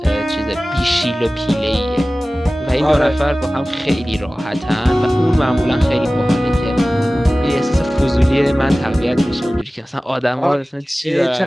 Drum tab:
CC |------------------------------|------------------------------|x-----------------------------|------------------------------|
HH |x--x--x--x--x--x--x--x--x--x--|x--x--x--x--x--x--x--x--------|---x--x--x--x--x--x--x--x--x--|x--x--x--x--x--x--x--x--x--x--|
SD |---------o--------o-----o-----|------------------o-----o-o-o-|------------------o-----o-----|---------o--o-----o-----o-----|
BD |o--------o-----------o--------|o--o--o--------------o--------|o-----o--o--o--------o--------|o-----o--o--o--------o--------|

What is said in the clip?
چیز بیشیل و پیله و این دو آره. نفر با هم خیلی راحتن و اون معمولا خیلی باحاله که یه احساس فضولی من تقویت میشه اونجوری که مثلا آدم ها مثلا چی دارن چه